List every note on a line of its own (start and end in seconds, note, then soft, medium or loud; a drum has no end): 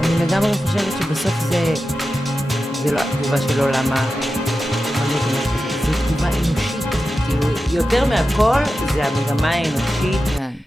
0.00 5.41 A#3 medium
0.00 0.26 C#4 medium
0.00 5.41 C#4 medium
0.00 0.26 G#4 medium
0.00 5.41 G#4 medium
0.00 0.26 C5 medium
0.00 5.41 C5 medium
0.00 snare loud
0.00 closed hi-hat medium
0.00 riser medium
0.04 clap loud
0.04 shaker medium
0.17 0.65 C#3 loud
0.17 shaker soft
0.28 0.40 C#4 medium
0.28 0.40 G#4 medium
0.28 0.40 C5 medium
0.28 closed hi-hat medium
0.42 snare soft
0.42 high conga medium
0.42 shaker medium
0.53 kick loud
0.53 closed hi-hat medium
0.53 shaker medium
0.66 0.75 G#2 medium
0.66 0.76 C#4 medium
0.66 0.76 G#4 medium
0.66 0.76 C5 loud
0.66 shaker soft
0.78 snare loud
0.78 closed hi-hat medium
0.91 1.24 C#4 loud
0.91 1.24 G#4 medium
0.91 1.24 C5 loud
0.91 shaker medium
1.02 1.15 D#3 medium
1.02 clap loud
1.02 closed hi-hat medium
1.02 shaker medium
1.15 snare soft
1.15 shaker soft
1.26 1.50 A#2 medium
1.26 1.38 C#4 loud
1.26 1.38 G#4 medium
1.26 1.38 C5 loud
1.26 snare soft
1.26 closed hi-hat medium
1.40 shaker medium
1.51 1.61 A#2 medium
1.51 1.63 C#4 medium
1.51 1.63 G#4 medium
1.51 1.63 C5 loud
1.51 snare soft
1.51 closed hi-hat medium
1.51 shaker medium
1.64 closed hi-hat soft
1.64 low conga medium
1.64 shaker soft
1.75 closed hi-hat medium
1.89 1.95 A#3 medium
1.89 2.23 C#4 medium
1.89 2.23 G#4 medium
1.89 2.23 C5 medium
1.89 low conga loud
1.89 shaker medium
2.00 snare medium
2.00 clap loud
2.00 closed hi-hat medium
2.00 shaker medium
2.14 2.48 C#3 medium
2.14 closed hi-hat soft
2.14 high conga medium
2.14 shaker soft
2.25 2.36 C#4 medium
2.25 2.37 G#4 medium
2.25 2.37 C5 medium
2.25 closed hi-hat medium
2.38 high conga medium
2.38 shaker medium
2.50 2.60 A#2 medium
2.50 2.61 C#4 medium
2.50 2.61 G#4 medium
2.50 2.61 C5 loud
2.50 snare medium
2.50 closed hi-hat medium
2.50 shaker medium
2.63 shaker soft
2.74 closed hi-hat medium
2.87 2.93 A#3 medium
2.87 3.21 C#4 medium
2.87 3.21 G#4 medium
2.87 3.21 C5 medium
2.87 high conga medium
2.87 shaker medium
2.99 snare medium
2.99 clap loud
2.99 closed hi-hat medium
2.99 shaker medium
3.12 3.46 C#3 medium
3.12 low conga medium
3.12 shaker soft
3.23 3.35 C#4 medium
3.23 3.35 G#4 medium
3.23 3.35 C5 medium
3.23 closed hi-hat medium
3.37 high conga medium
3.37 shaker medium
3.48 3.58 A#2 medium
3.48 3.59 C#4 loud
3.48 3.59 G#4 medium
3.48 3.59 C5 loud
3.48 snare medium
3.48 closed hi-hat medium
3.48 shaker medium
3.61 low conga medium
3.61 shaker soft
3.73 snare medium
3.73 closed hi-hat medium
3.86 3.91 A#3 medium
3.86 3.96 C#4 medium
3.86 3.96 G#4 medium
3.86 3.96 C5 medium
3.86 low conga medium
3.86 shaker medium
3.97 4.07 A#2 medium
3.97 4.09 C#4 medium
3.97 4.09 G#4 medium
3.97 4.09 C5 loud
3.97 snare medium
3.97 clap loud
3.97 closed hi-hat medium
3.97 shaker soft
4.10 shaker soft
4.21 snare medium
4.21 closed hi-hat medium
4.35 4.40 A#3 medium
4.35 4.45 C#4 medium
4.35 4.45 G#4 medium
4.35 4.45 C5 medium
4.35 high conga medium
4.35 shaker medium
4.46 4.56 A#2 medium
4.46 4.58 C#4 medium
4.46 4.58 G#4 medium
4.46 4.58 C5 loud
4.46 snare loud
4.46 closed hi-hat medium
4.46 shaker medium
4.59 snare medium
4.59 closed hi-hat medium
4.59 shaker soft
4.71 4.81 A#2 medium
4.71 4.82 C#4 loud
4.71 4.82 G#4 medium
4.71 4.82 C5 loud
4.71 snare medium
4.84 snare medium
4.84 closed hi-hat medium
4.84 shaker medium
4.95 5.06 A#2 medium
4.95 5.07 C#4 loud
4.95 5.07 G#4 medium
4.95 5.07 C5 loud
4.95 snare loud
4.95 clap loud
4.95 closed hi-hat medium
4.95 shaker medium
5.03 snare medium
5.09 snare medium
5.09 shaker soft
5.15 snare loud
5.20 5.30 A#2 medium
5.20 5.32 C#4 loud
5.20 5.32 G#4 medium
5.20 5.32 C5 loud
5.20 snare loud
5.20 closed hi-hat medium
5.27 snare medium
5.33 snare loud
5.33 shaker medium
5.39 snare medium
5.45 5.53 A#1 loud
5.45 5.55 A#2 medium
5.45 10.39 G#3 medium
5.45 10.39 A#3 medium
5.45 5.56 C#4 loud
5.45 9.38 C#4 medium
5.45 5.56 G#4 medium
5.45 5.56 C5 loud
5.45 10.39 C5 medium
5.45 kick loud
5.45 closed hi-hat medium
5.45 crash medium
5.45 shaker medium
5.58 closed hi-hat soft
5.58 low conga medium
5.58 shaker soft
5.70 snare soft
5.70 closed hi-hat medium
5.83 6.12 A#1 loud
5.83 5.88 A#3 medium
5.83 6.16 C#4 medium
5.83 6.16 G#4 medium
5.83 6.16 C5 loud
5.83 snare medium
5.83 low conga medium
5.83 shaker medium
5.94 snare loud
5.94 clap loud
5.94 closed hi-hat medium
5.94 shaker medium
6.07 6.55 C#3 loud
6.07 closed hi-hat soft
6.07 high conga medium
6.07 shaker soft
6.18 6.49 A#1 medium
6.18 6.30 C#4 medium
6.18 6.30 G#4 medium
6.18 6.30 C5 loud
6.18 closed hi-hat medium
6.32 snare soft
6.32 high conga medium
6.32 shaker medium
6.43 closed hi-hat medium
6.43 shaker medium
6.56 6.64 G#1 loud
6.56 6.65 G#2 medium
6.56 6.66 C#4 loud
6.56 6.66 G#4 medium
6.56 6.66 C5 loud
6.56 snare soft
6.56 shaker soft
6.69 closed hi-hat medium
6.81 6.90 A#1 soft
6.81 7.15 C#4 loud
6.81 7.14 G#4 medium
6.81 7.14 C5 loud
6.81 high conga medium
6.81 shaker medium
6.93 7.01 A#1 medium
6.93 7.05 D#3 medium
6.93 snare loud
6.93 clap loud
6.93 closed hi-hat medium
6.93 shaker medium
7.06 snare medium
7.06 low conga medium
7.06 shaker soft
7.17 7.41 A#2 loud
7.17 7.28 C#4 loud
7.17 7.28 G#4 medium
7.17 7.28 C5 loud
7.17 kick loud
7.17 closed hi-hat medium
7.31 kick loud
7.31 high conga medium
7.31 shaker medium
7.42 7.50 A#1 loud
7.42 7.51 A#2 medium
7.42 7.53 C#4 loud
7.42 7.53 G#4 medium
7.42 7.53 C5 loud
7.42 kick loud
7.42 closed hi-hat medium
7.42 shaker medium
7.55 snare soft
7.55 low conga medium
7.55 shaker soft
7.66 kick loud
7.66 closed hi-hat medium
7.80 8.09 A#1 medium
7.80 7.85 A#3 medium
7.80 8.13 C#4 medium
7.80 8.13 G#4 medium
7.80 8.13 C5 loud
7.80 low conga medium
7.80 shaker medium
7.91 snare loud
7.91 clap loud
7.91 closed hi-hat medium
7.91 shaker medium
8.04 8.52 C#3 loud
8.04 shaker soft
8.16 8.46 A#1 medium
8.16 8.27 C#4 medium
8.16 8.27 G#4 medium
8.16 8.27 C5 loud
8.16 closed hi-hat medium
8.29 snare soft
8.29 high conga medium
8.29 shaker medium
8.40 kick loud
8.40 closed hi-hat medium
8.40 shaker medium
8.53 8.61 G#1 loud
8.53 8.62 G#2 medium
8.53 8.63 C#4 loud
8.53 8.63 G#4 medium
8.53 8.63 C5 loud
8.53 shaker soft
8.65 snare loud
8.65 closed hi-hat medium
8.78 8.87 A#1 soft
8.78 9.11 C#4 loud
8.78 9.11 G#4 medium
8.78 9.11 C5 loud
8.78 shaker medium
8.89 8.98 A#1 medium
8.89 9.02 D#3 medium
8.89 clap loud
8.89 closed hi-hat medium
8.89 shaker medium
9.03 snare medium
9.03 shaker soft
9.14 9.38 A#2 loud
9.14 9.25 C#4 loud
9.14 9.25 G#4 medium
9.14 9.25 C5 loud
9.14 snare soft
9.14 closed hi-hat medium
9.28 shaker medium
9.38 9.47 A#1 loud
9.38 9.49 A#2 medium
9.38 9.50 C#4 loud
9.38 9.50 G#4 medium
9.38 9.50 C5 loud
9.38 10.39 D#5 medium
9.38 kick loud
9.38 closed hi-hat medium
9.38 shaker medium
9.52 closed hi-hat soft
9.52 low conga medium
9.52 shaker soft
9.63 snare soft
9.63 closed hi-hat medium
9.76 10.06 A#1 medium
9.76 9.82 A#3 medium
9.76 10.10 C#4 medium
9.76 10.10 G#4 medium
9.76 10.10 C5 loud
9.76 snare soft
9.76 low conga medium
9.76 shaker medium
9.88 snare loud
9.88 clap loud
9.88 closed hi-hat medium
9.88 shaker medium
10.01 10.39 C#3 loud
10.01 closed hi-hat soft
10.01 high conga medium
10.01 shaker soft
10.12 10.39 A#1 medium
10.12 10.24 C#4 medium
10.12 10.24 G#4 medium
10.12 10.24 C5 loud
10.12 closed hi-hat medium
10.26 snare soft
10.26 high conga medium
10.26 shaker medium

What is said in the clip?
אני לגמרי חושבת שבסוף זה... זה לא התגובה של עולם האומנות או משהו כזה, זה תגובה אנושית. כן. כאילו, יותר מהכל זה המגמה האנושית. כן.